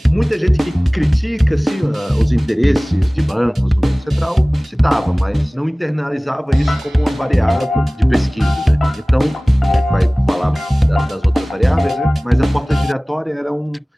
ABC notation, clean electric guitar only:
X:1
M:4/4
L:1/16
Q:"Swing 16ths" 1/4=112
K:Dm
V:1 name="Clean electric guitar"
z16 | z16 | z16 | z [Gcf]2 z4 [Gcf] [Gcf]2 z4 [Gcf] z |
z [Gcf]2 z4 [Gcf] [Gcf]2 z4 [Gcf] z | z [Gcf]2 z4 [Gcf] [Gcf]2 z4 [Gcf] z |]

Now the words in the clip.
Muita gente que critica assim, os interesses de bancos no Banco Central citava, mas não internalizava isso como uma variável de pesquisa. Né? Então, a gente vai falar da, das outras variáveis, né? mas a porta giratória era, um,